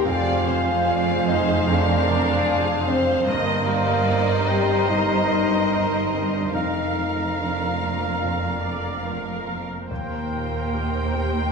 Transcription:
0.04 3.28 F1 medium
0.04 3.28 F2 medium
0.04 1.63 F2 medium
0.04 1.27 F4 loud
0.04 3.23 G#4 medium
0.04 2.96 C5 medium
0.04 3.23 C5 medium
0.04 0.46 D5 loud
0.04 3.23 F5 medium
0.04 1.27 F5 loud
0.04 2.96 G#5 medium
0.45 1.10 C3 medium
0.45 0.87 C5 medium
0.86 1.51 F4 medium
0.86 1.27 D5 medium
1.27 1.92 C4 medium
1.27 1.67 D#4 loud
1.27 1.66 C5 medium
1.27 1.69 D#5 medium
1.67 3.23 F2 medium
1.67 2.86 D4 loud
1.67 2.47 A#4 medium
1.67 2.90 D5 loud
2.07 2.71 C3 medium
2.47 3.11 F4 medium
2.47 2.86 G#4 medium
2.87 3.27 C4 medium
2.87 3.27 C4 loud
2.87 3.27 C5 medium
3.27 6.50 G1 medium
3.27 6.50 G2 medium
3.27 4.85 G2 medium
3.27 4.31 A#3 loud
3.27 6.53 A#4 medium
3.27 4.49 A#4 loud
3.27 6.50 C5 medium
3.27 6.50 D#5 medium
3.27 3.68 D#5 medium
3.27 6.50 A#5 medium
3.67 4.32 G3 medium
3.67 4.89 D5 medium
4.08 4.73 D#4 medium
4.48 5.14 C4 medium
4.48 4.88 G4 loud
4.48 4.91 G5 medium
4.89 6.50 G2 medium
4.89 6.12 D#4 loud
4.89 5.30 C5 medium
4.89 5.97 D#5 medium
5.30 5.96 G3 soft
5.30 6.54 A#4 medium
5.72 6.38 D#4 medium
6.12 6.54 C4 soft
6.12 6.33 D#4 medium
6.12 6.34 D#5 medium
6.33 6.55 D4 medium
6.33 6.56 D5 medium
6.53 9.66 F1 medium
6.53 8.18 F2 medium
6.53 9.66 F2 medium
6.53 7.38 D#4 medium
6.53 7.30 A#4 medium
6.53 9.53 A#4 medium
6.53 9.44 A#4 medium
6.53 7.10 D#5 medium
6.53 9.65 F5 medium
6.53 9.53 A#5 medium
6.98 7.65 F3 soft
7.38 9.48 D4 medium
7.38 8.60 F4 medium
7.38 8.06 F4 soft
7.38 9.44 D5 medium
7.82 8.48 A#3 soft
8.24 9.87 F2 soft
8.64 9.31 F3 soft
8.64 9.05 D5 medium
9.06 9.73 F4 soft
9.06 9.88 A#4 medium
9.48 9.90 A#3 soft
9.90 11.52 D#2 medium
9.90 11.51 D#2 medium
9.90 11.52 D#2 medium
9.90 11.11 A#3 medium
9.90 11.52 A#4 medium
9.90 11.10 A#4 medium
9.90 11.52 C5 medium
9.90 11.52 G5 medium
10.32 10.98 A#2 soft
10.74 11.39 G4 soft
11.14 11.52 A#3 soft
11.14 11.52 G4 medium
11.14 11.52 G5 medium

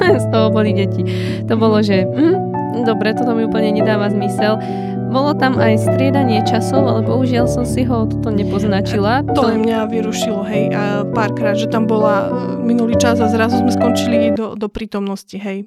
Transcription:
0.06 0.66 A2 medium
0.06 0.65 A4 medium
0.06 0.39 E5 medium
0.36 0.96 F#3 soft
0.36 0.65 D5 medium
0.67 1.27 A2 soft
0.67 1.27 F#4 soft
0.67 1.26 A4 soft
0.67 1.26 C#5 medium
0.98 1.29 F#3 soft
1.28 1.92 A2 soft
1.61 1.93 E3 soft
1.91 3.74 B2 soft
1.91 2.83 F#4 soft
1.91 2.36 D5 medium
2.26 2.85 F#3 soft
2.33 2.56 F#5 medium
2.54 3.16 D4 soft
2.54 2.84 A5 medium
2.83 3.46 F#3 soft
2.83 3.17 G5 medium
3.17 3.77 D4 soft
3.17 3.59 F#5 medium
3.48 3.78 F#3 soft
3.58 3.79 D5 medium
3.78 4.36 B2 soft
3.78 4.65 G4 medium
3.78 4.37 B4 soft
3.78 4.17 E5 medium
4.08 4.67 G3 soft
4.20 4.40 F#5 medium
4.38 4.94 B2 soft
4.38 5.23 B4 soft
4.38 5.23 E5 medium
4.38 5.23 G5 medium
4.68 5.24 G3 soft
4.96 5.54 B2 soft
5.26 5.55 G3 soft
5.38 5.58 B4 medium
5.55 6.74 A2 medium
5.55 6.44 F#4 medium
5.55 6.44 A4 medium
5.55 5.88 D5 medium
5.85 6.45 F#3 soft
5.85 6.18 E5 medium
6.15 6.76 A3 soft
6.15 6.24 F#5 medium
6.22 6.32 G5 medium
6.31 6.40 F#5 medium
6.36 6.46 G5 medium
6.45 6.77 F#3 medium
6.45 6.75 F#5 medium
6.76 7.38 A2 medium
6.76 7.35 G4 medium
6.76 7.04 C#5 medium
6.76 7.09 E5 medium
7.06 7.38 E3 soft
7.06 7.36 C#5 medium
7.37 9.25 D2 medium
7.37 8.60 F#4 soft
7.37 8.61 A4 soft
7.37 8.60 D5 medium
7.70 8.64 A2 soft
8.02 8.98 D3 soft
8.33 9.26 F#3 soft
8.66 9.28 A2 soft
8.66 9.26 D5 soft
8.99 9.29 D3 soft
9.28 11.10 F#2 medium
9.28 10.18 A#4 medium
9.28 9.87 F#5 medium
9.92 10.41 F#3 soft
9.92 10.41 A#3 soft
9.92 10.42 C#4 soft
10.14 10.22 F#5 soft
10.22 10.50 E5 medium
10.53 11.02 C#3 soft
10.53 11.02 F#3 soft
10.53 11.02 A#3 soft
10.53 10.94 D5 medium
10.93 11.12 C#5 medium
11.13 12.88 B2 medium
11.13 11.71 D4 soft
11.13 11.44 B4 medium
11.41 11.99 D5 medium
11.72 12.19 F#3 soft
11.72 12.20 B3 soft
11.72 12.20 D4 soft
12.00 12.32 D5 medium
12.30 12.80 F#3 soft
12.30 12.80 B3 soft
12.30 12.80 D4 soft
12.30 12.73 B4 medium
12.92 14.36 G2 medium
12.92 13.79 B4 medium
12.92 13.21 D5 medium
13.21 13.50 F#5 medium
13.52 14.00 G3 soft
13.52 14.00 B3 soft
13.52 14.00 D4 soft
13.52 13.83 G5 medium
13.81 14.10 E5 medium
14.12 14.36 G3 soft
14.12 14.36 B3 soft
14.12 14.36 D4 soft
14.12 14.36 D5 medium

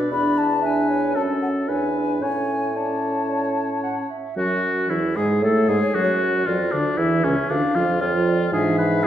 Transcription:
0.00 0.11 D4 soft
0.00 0.12 B4 soft
0.00 0.61 D5 medium
0.11 1.17 E2 soft
0.11 0.49 D4 soft
0.11 0.49 B4 soft
0.11 0.39 B5 medium
0.38 0.67 A5 medium
0.62 1.14 D4 soft
0.62 1.17 B4 medium
0.62 0.90 E5 medium
0.62 1.15 G#5 medium
0.88 1.39 C#5 medium
1.15 1.70 F#2 soft
1.15 1.70 C#4 soft
1.15 1.70 A4 soft
1.15 1.22 A5 medium
1.42 1.48 F#5 medium
1.67 2.23 E2 soft
1.67 2.23 D4 soft
1.67 2.24 B4 soft
1.67 1.96 C#5 medium
1.67 2.21 G#5 medium
1.94 2.22 B4 soft
2.21 4.11 A2 soft
2.21 2.75 C#4 soft
2.21 2.70 C#5 soft
2.21 2.76 C#5 soft
2.21 2.78 G#5 medium
2.75 4.08 C#4 soft
2.75 4.08 C#5 soft
2.75 3.30 D5 soft
2.75 4.11 A5 soft
3.29 3.82 C#5 soft
3.83 3.95 F#5 soft
4.10 4.36 E5 soft
4.36 4.86 F#2 medium
4.36 4.86 F#3 medium
4.36 4.92 F#4 medium
4.36 4.91 F#4 medium
4.89 5.18 E2 medium
4.89 5.01 E3 soft
4.89 5.18 E4 medium
4.89 5.15 E4 medium
5.16 5.41 G#2 medium
5.16 5.43 G#3 medium
5.16 5.43 G#4 medium
5.42 5.68 A2 medium
5.42 5.69 A3 medium
5.42 5.68 A4 medium
5.42 5.70 A4 medium
5.42 6.43 C#5 medium
5.68 5.80 G#2 medium
5.68 5.94 G#3 medium
5.68 5.96 G#4 medium
5.68 5.94 G#4 medium
5.94 6.48 F#2 medium
5.94 6.46 F#3 medium
5.94 6.49 F#4 medium
5.94 6.48 F#4 medium
6.46 6.71 F2 medium
6.46 6.58 F3 medium
6.46 6.73 F4 medium
6.46 6.72 F4 medium
6.46 7.00 D5 medium
6.72 6.97 D2 medium
6.72 6.84 D3 medium
6.72 6.99 D4 medium
6.97 7.23 E2 medium
6.97 7.23 E3 medium
6.97 7.26 E4 medium
6.97 7.23 E4 medium
6.97 7.52 E5 medium
7.24 7.35 C#2 medium
7.24 7.36 C#3 medium
7.24 7.35 C#4 medium
7.24 7.51 C#4 medium
7.49 7.61 D2 medium
7.49 7.62 D3 medium
7.49 7.76 D4 medium
7.49 7.77 D4 medium
7.49 8.02 F5 medium
7.75 8.00 F2 medium
7.75 7.87 F3 medium
7.75 8.00 F4 medium
7.75 8.01 F4 medium
8.00 8.51 F2 medium
8.00 8.51 F3 medium
8.00 8.51 F4 medium
8.00 8.29 C#5 medium
8.28 8.52 D5 soft
8.52 9.06 G#2 medium
8.52 9.00 E3 soft
8.52 9.00 D4 medium
8.52 8.78 G#4 medium
8.52 9.06 E5 medium
8.78 9.05 B4 medium

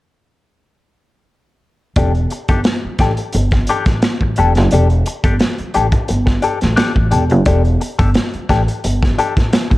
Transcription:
1.96 2.25 E1 loud
1.96 2.11 D4 medium
1.96 2.12 G4 medium
1.96 2.12 A4 medium
1.96 kick loud
1.96 closed hi-hat medium
2.15 closed hi-hat soft
2.30 muted clean electric guitar stroke soft
2.30 closed hi-hat medium
2.48 2.63 G1 medium
2.48 2.60 D4 soft
2.48 2.60 G4 soft
2.48 2.59 A4 medium
2.48 kick loud
2.48 closed hi-hat medium
2.64 muted clean electric guitar stroke soft
2.64 snare loud
2.64 closed hi-hat medium
2.85 muted upright bass stroke soft
2.99 3.15 A1 medium
2.99 3.11 D4 medium
2.99 3.11 G4 medium
2.99 3.12 A4 medium
2.99 kick medium
2.99 snare soft
2.99 closed hi-hat medium
3.17 muted clean electric guitar stroke soft
3.17 closed hi-hat medium
3.32 3.63 G1 medium
3.32 muted clean electric guitar stroke soft
3.32 closed hi-hat medium
3.51 muted clean electric guitar stroke soft
3.51 kick medium
3.51 snare soft
3.51 closed hi-hat soft
3.67 3.83 D4 medium
3.67 3.84 G4 medium
3.67 3.84 A4 medium
3.67 closed hi-hat medium
3.86 4.00 A1 medium
3.86 kick medium
3.86 snare soft
3.86 closed hi-hat soft
4.02 muted clean electric guitar stroke soft
4.02 snare loud
4.02 closed hi-hat medium
4.21 4.35 A1 medium
4.21 muted clean electric guitar stroke soft
4.21 kick medium
4.36 4.57 E1 medium
4.36 4.52 D4 medium
4.36 4.52 G4 medium
4.36 4.53 A4 medium
4.36 closed hi-hat medium
4.55 4.70 F#1 medium
4.55 muted clean electric guitar stroke soft
4.55 snare soft
4.55 closed hi-hat soft
4.71 5.01 E1 loud
4.71 4.86 D4 medium
4.71 4.87 G4 medium
4.71 4.87 A4 medium
4.71 closed hi-hat medium
4.90 closed hi-hat soft
5.06 muted clean electric guitar stroke soft
5.06 closed hi-hat medium
5.24 5.38 G1 medium
5.24 5.35 D4 soft
5.24 5.35 G4 soft
5.24 5.34 A4 medium
5.24 kick loud
5.24 closed hi-hat soft
5.39 muted clean electric guitar stroke soft
5.39 snare medium
5.39 closed hi-hat medium
5.58 muted upright bass stroke soft
5.58 closed hi-hat soft
5.74 5.91 A1 medium
5.74 5.86 D4 medium
5.74 5.86 G4 medium
5.74 5.87 A4 medium
5.74 closed hi-hat medium
5.92 muted clean electric guitar stroke soft
5.92 kick medium
5.92 closed hi-hat soft
6.08 6.39 G1 medium
6.08 muted clean electric guitar stroke soft
6.08 closed hi-hat medium
6.26 muted clean electric guitar stroke soft
6.26 kick medium
6.26 snare soft
6.42 6.57 D4 medium
6.42 6.58 G4 medium
6.42 6.58 A4 medium
6.42 closed hi-hat medium
6.61 6.76 A1 medium
6.61 muted clean electric guitar stroke soft
6.61 snare soft
6.61 closed hi-hat soft
6.76 6.92 D4 medium
6.76 6.92 G4 medium
6.76 6.93 A4 medium
6.76 snare loud
6.76 closed hi-hat medium
6.95 7.09 A1 medium
6.95 muted clean electric guitar stroke medium
6.95 kick medium
7.11 7.31 E1 medium
7.11 7.23 D4 soft
7.11 7.23 G4 medium
7.11 7.24 A4 medium
7.11 closed hi-hat medium
7.29 7.44 F#1 medium
7.29 muted clean electric guitar stroke soft
7.29 closed hi-hat soft
7.46 7.75 E1 medium
7.46 7.61 D4 medium
7.46 7.62 G4 medium
7.46 7.62 A4 medium
7.46 kick loud
7.46 closed hi-hat medium
7.65 closed hi-hat soft
7.81 muted clean electric guitar stroke soft
7.81 closed hi-hat medium
7.99 8.13 G1 loud
7.99 8.10 D4 medium
7.99 8.09 G4 medium
7.99 8.09 A4 medium
7.99 kick loud
7.99 closed hi-hat medium
8.14 muted clean electric guitar stroke soft
8.14 snare medium
8.14 closed hi-hat medium
8.33 muted upright bass stroke soft
8.33 closed hi-hat soft
8.49 8.65 A1 loud
8.49 8.61 D4 medium
8.49 8.61 G4 medium
8.49 8.62 A4 medium
8.49 kick medium
8.49 snare soft
8.49 closed hi-hat medium
8.68 muted clean electric guitar stroke soft
8.68 closed hi-hat medium
8.84 9.13 G1 medium
8.84 muted clean electric guitar stroke soft
8.84 closed hi-hat medium
9.03 muted clean electric guitar stroke soft
9.03 kick medium
9.03 snare soft
9.18 9.33 D4 medium
9.18 9.33 G4 medium
9.18 9.34 A4 medium
9.18 closed hi-hat medium
9.37 9.51 A1 medium
9.37 muted clean electric guitar stroke soft
9.37 kick medium
9.37 snare soft
9.37 closed hi-hat soft
9.53 muted clean electric guitar stroke soft
9.53 snare loud
9.53 closed hi-hat medium
9.71 9.77 A1 medium
9.71 muted clean electric guitar stroke soft
9.71 kick medium
9.71 closed hi-hat soft

